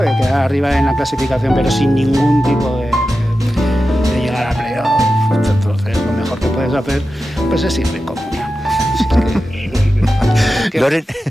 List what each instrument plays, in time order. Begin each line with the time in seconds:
Already playing: upright bass A2
0.07 grand piano G5
0.22 upright bass F#2, kick, snare, hi-hat pedal
0.70 upright bass D2, grand piano A5, brush sweep, kick, snare
1.03 muted upright bass stroke
1.17 upright bass C#2, kick, snare, hi-hat pedal
1.34 upright bass A1
1.48 upright bass F#1, grand piano F#3 A3 C#4 E4 F#5
1.65 upright bass A1, grand piano G#5, brush sweep, kick, snare
2.13 upright bass B1, grand piano A5, kick, snare, hi-hat pedal
2.43 grand piano G3 A3 C4 F4, snare
2.60 upright bass C2, brush sweep, kick, snare
2.92 grand piano C6, snare
3.08 upright bass A1, kick, snare, hi-hat pedal
3.40 snare
3.56 upright bass C2, grand piano F#3 G#3 B3 D4, brush sweep, kick, snare
3.88 grand piano G3 A3 C4 D#4
4.03 upright bass D#2, kick, snare, hi-hat pedal
4.34 grand piano F5, snare
4.50 upright bass A#2, brush sweep, kick, snare
4.55 grand piano G#5
4.85 grand piano A5
4.98 upright bass A2, kick, snare, hi-hat pedal
5.31 grand piano F3 A3 C4 D4
5.46 upright bass G2, brush sweep, kick, snare
5.93 upright bass F2, grand piano F3 A3 C4 D4, kick, snare, hi-hat pedal
6.24 snare
6.41 upright bass E2, grand piano G3 A#3 D4 F#4, brush sweep, kick, snare
6.72 muted upright bass stroke
6.88 upright bass D2, kick, snare, hi-hat pedal
7.21 snare
7.36 upright bass C#2, grand piano G3 B3 C#4 E4, brush sweep, kick, snare
7.84 upright bass E2, kick, snare, hi-hat pedal
8.15 grand piano G5, muted upright bass stroke, snare
8.31 upright bass D2, brush sweep, kick, snare
8.37 grand piano G#5
8.65 grand piano A5
8.79 upright bass C2, kick, snare, hi-hat pedal
9.10 grand piano A3 C4 D4 F4, kick
9.27 upright bass F1, brush sweep, kick, snare
9.74 upright bass G1, kick, snare, hi-hat pedal
10.06 grand piano G5, snare
10.22 upright bass A1, grand piano A3 C4 D4 F#4, brush sweep, kick, snare
10.28 grand piano F#5
10.39 upright bass F#1
10.54 upright bass D1, grand piano G5, snare